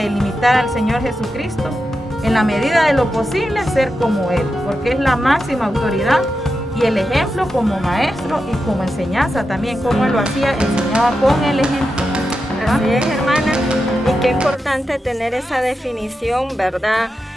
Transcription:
Already playing: C#4
0.02 C3 F4, cajon slap
0.19 A#2 A#3 C#4 F4, cajon bass
0.37 A4, cajon slap
0.54 A#4, cajon slap
0.72 cajon bass, cajon slap
0.89 cajon bass
1.06 A4
1.23 A#2 A#4, cajon slap
1.41 A2
1.58 F#3 C#4 F#4 C5, cajon bass
1.93 cajon slap
2.10 A#4, cajon bass
2.27 F#4, cajon bass
2.52 A#4
2.62 C#4, cajon slap
2.75 A#4
2.81 cajon slap
2.97 D#3 F#3 A#3 D#4 A4, cajon bass
3.14 F#4, cajon slap
3.32 A#3, cajon slap
3.50 F4, cajon bass, cajon slap
3.66 F#4, cajon bass
3.85 A#3
4.00 F#3 A#4, cajon slap
4.20 A#3
4.36 C#3 G#4, cajon bass
4.53 F#4
4.72 cajon slap
4.88 F4, cajon bass, cajon slap
5.07 cajon bass
5.22 F#4
5.39 C#3 G#4, cajon slap
5.58 C3
5.75 A#2 A#4, cajon bass
5.93 cajon slap
5.98 C5
6.10 A#4, cajon slap
6.28 cajon bass, cajon slap
6.46 C#4, cajon bass
6.79 A#2 A#4, cajon slap
6.96 A2, cajon slap
7.14 F#2 A4, cajon bass
7.32 F#4
7.50 cajon slap
7.66 F4, cajon bass, cajon slap
7.84 F4, cajon bass
7.94 D#4
8.01 A#3
8.07 C#4
8.18 F#3, cajon slap
8.36 F#4, cajon slap
8.52 F2 F3 A3 C4 F4, cajon bass
8.70 A3, cajon slap
8.88 cajon slap
9.05 cajon bass, cajon slap
9.22 cajon bass
9.56 F3
9.75 A3
9.90 C#3 F3 G#3 C#4 F4, cajon bass
10.07 G#3 C#4 F4, cajon slap
10.25 muted nylon-string guitar stroke, cajon slap, clap
10.42 G#3 C#4 F4, cajon bass, clap
10.59 C#3 F3 G#3 C#4 F4, cajon bass, cajon slap, clap
10.77 G#3 C#4 F4, cajon slap, clap
10.94 muted nylon-string guitar stroke, cajon slap, clap
11.11 G#3 C#4 F4, clap
11.29 F#2 C#3 F#3 A#3 C#4 F#4, cajon bass, clap
11.46 F#3 A#3 C#4 F#4, cajon slap, clap
11.63 muted nylon-string guitar stroke, cajon slap, clap
11.81 F#3 A#3 C#4 F#4, cajon bass, clap
11.98 F#2 C#3 F#3 A#3 C#4 F#4, cajon bass, cajon slap, clap
12.15 F#3 A#3 C#4 F#4, clap
12.32 muted nylon-string guitar stroke, cajon slap, clap
12.50 F#3 A#3 C#4 F#4, clap
12.67 F2 C3 F3 A3 C4 F4, cajon bass, clap
12.85 clap
13.02 F3 A3 C4 F4, cajon slap, clap
13.19 cajon bass, clap
13.36 muted nylon-string guitar stroke, cajon bass, cajon slap, clap
13.41 C3 F3 A3 C4 F4
13.45 C3 F3 A3 C4 F4
13.50 C3 F3 A3 C4 F4, clap
13.54 F2 C3 F3 A3 C4 F4
13.71 F3 A3 C4 F4, cajon slap, clap
13.88 F3 A3 C4 F4, clap
14.06 F#2 C#3 F#3 A#3 C#4 F#4, cajon bass, clap
14.23 clap
14.40 F#3 A#3 C#4 F#4, cajon slap, clap

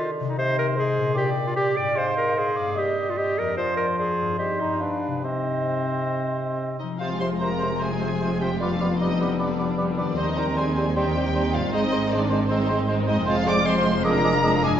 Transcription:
Already playing: D#3 C4 D#4 F4 D#5
0.00 D3
0.20 C3
0.25 C4 D#4
0.29 D#4
0.33 D#5
0.38 C3 C5 D#5
0.58 A#4
0.76 G#2 G#4 C5 D#5
0.98 A#2
1.03 D4
1.07 G4
1.12 D5 G5
1.16 A#2 G4
1.47 F4
1.55 G3 G4 D5 G5
1.76 G#2 D5
1.83 C4
1.88 F4
1.92 G#3 F5
1.96 C5 F5
2.17 A#4
2.36 G#4 C5 F5
2.57 G2 D5
2.64 A#3
2.68 G4
2.73 G3 D#5
2.78 G4
3.10 F4
3.16 G4 D#5
3.38 F2 A#4
3.43 C4
3.48 D4
3.53 D5
3.57 F3 C5 D5
3.77 A#4
3.97 G#4 C5 D5
4.21 G2
4.26 C4
4.30 D#4
4.35 G3 G4 C5 D#5
4.60 G2 D#4
4.68 B3
4.72 F4
4.77 G3 D4 G#4 B4 F5
5.07 C3
5.12 C4
5.16 D#4
5.20 C3 C4 G4 C5 D#5
6.79 D#4 D#5
6.83 F3
6.88 G#3
6.92 C4
6.96 F1 C3 C4 F4 C5 F5
7.01 F2 F3 G#3 C4 F4 C6
7.11 C3 G#3 F4
7.20 C3 F3 C4 C5 C6
7.31 C3 G#3 F4
7.40 C3 F3 C4 A#4 C5 A#5 C6
7.51 C3 G#3 F4
7.60 C3 F3 C4 C5 C6
7.71 C3 G#3 F4
7.79 C3 F3 C4 G#4 C5 G#5 C6
7.91 C3 G#3 F4
8.01 C3 F3 C4 C5 C6
8.11 C3 G#3 F4
8.20 C3 F3 C4 C5 C6
8.31 C3 G#3 F4
8.40 C3 F3 C4 G4 C5 G5 C6
8.44 F3
8.48 C3 G3 G#3 F4
8.53 B3
8.57 G3 B3 F4 G4 B4 F5
8.62 F3 G3 B3 D6
8.71 D3 F3 G3 D4
8.80 F3 G3 B3 B4 D6
8.91 D3 F3 G3 D4
8.99 F3 G3 B3 D#4 B4 D#5 D6
9.10 D3 F3 G3 D4
9.20 F3 G3 B3 B4 D6
9.30 D3 F3 G3 D4
9.38 G3 B3 D4 B4 D5 D6
9.42 F3 G3
9.48 D3 F3 G3 D4
9.57 F3 G3 B3 B4 D6
9.67 D3 F3 G3 D4
9.77 F3 G3 B3 B4 D6
9.87 D3 F3 G3 D4
9.97 D#3 F3 G3 B3 D4 B4 D5 D6
10.04 G3
10.08 D3 F3 G3 C4 D4
10.13 G3 C5
10.18 D#2 G3 C4 D#4 D#5 C6
10.28 D#3 C4 D#4
10.36 G3 C4 D#4 A#4 C5 A#5 C6
10.48 D#3 C4 D#4
10.56 G3 C4 D#4 G#4 C5 G#5 C6
10.66 D#3 C4 D#4
10.76 G3 C4 D#4 C5 C6
10.86 D#3 C4 D#4
10.96 G3 C4 D#4 G4 C5 G5 C6
11.04 D#3 C4 D#4
11.14 G3 C4 D#4 C5 C6
11.23 D#3 C4 D#4
11.33 G3 C4 D#4 C5 C6
11.42 D#3 C4 D#4
11.53 G#2 G3 C4 D#4 F4 C5 F5 C6
11.59 G#3 C4 D#4
11.64 D#3 C4
11.68 C4 D#4 C5
11.72 G#1 G#2 G#3 D#4 D#5 C6
11.81 D#3 C4 D#4
11.90 G#3 C4 D#4 C5 C6
11.99 D#3 C4 D#4
12.07 C4 D#4 C5 C6
12.12 G#3 D4 D5
12.16 C4 D#4
12.22 D#3 C4
12.27 C4 D#4 C6
12.31 G#3 C5
12.37 D#3 C4 D#4
12.47 G#3 C4 D#4 C5 C6
12.57 D#3 C4 D#4
12.66 G#3 C4 D#4 C5 C6
12.76 D#3 C4 D#4
12.86 G#3 C4 D#4 C5
12.90 C6
12.95 D#3 C4 D#4
13.04 G#3 C4 D#4 C5 D#5 C6
13.09 F2 D#4
13.14 D#3 G#3 C4 D#4
13.19 C4
13.23 F1 G#3 C4 F4 C5 F5 C6
13.27 F2 G#3 F4
13.33 F3 C4 F4
13.44 G#3 C4 F4 C5 C6 D6
13.48 D5
13.54 F3 C4 F4
13.64 G#3 C4 F4 C5 C6
13.75 F3 C4 F4
13.85 F2 G#3 C4 F4 C5 C6
13.91 G#3
13.95 F3 C4 D4 F4
14.00 G#3 G#4 A#4
14.04 F3 G#3 D4 G#4 A#5 D6
14.15 D3 F3 G#3 F4
14.24 F3 G#3 D4 G#4 D6
14.34 D3 F3 G#3 F4
14.43 F3 G#3 D4 G#4 D6
14.54 D3 F3 G#3 F4
14.63 G2 F3 G#3 D4 G#4 G#5 D6
14.70 D3 F3 G#3 A#3 F4
14.74 D4

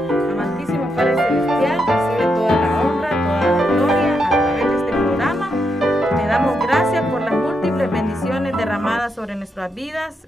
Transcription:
0.09 D3 F4 G4 B4
0.39 F3 G3 B3
0.69 E3
0.98 E3 G3 C4 G4 C5 E5
1.17 C5 D5 F5
1.30 D3 F4
1.48 D5 F5 A5
1.59 F3 A3 C4
1.79 B5
1.87 A2 D5 F5 A5
2.18 F3 A3 C4 F4 A4 C5
2.49 E2 C#4 E4 A4
2.80 G3 A3 C#4
3.11 F2
3.41 F3 A3 D4 F4 A4 C5
3.59 G4 B4 D5
3.69 G2 B3
3.89 B4 D5 G5
4.01 D3 B3 D4
4.20 A5
4.31 D2 B4 D5 G5
4.61 D3 B3 D4 G4 B4
4.92 G2 A#3 C#4 E4 G4
5.20 E3 A#3 C#4
5.51 G2 B3
5.81 D3 B3 D4 G4 B4 D5
6.02 G#4 B4 E5
6.11 E2 G#3
6.32 D5 E5 G#5
6.42 E3 B3 D4
6.61 B5
6.73 A2 C4 C5 E5 A5
7.02 E3 A3 C4
7.21 E5
7.31 D3 F#4 A4 D5
7.62 F#2 F#3
7.92 E2 E3
8.22 F#2 F#3
8.52 G1 G2 E5 B5 E6
8.83 G3 B3 D4 D5 B5 D6

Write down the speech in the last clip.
Amantísimo Padre Celestial, recibe toda la honra, toda la gloria a través de este programa. Te damos gracias por las múltiples bendiciones derramadas sobre nuestras vidas.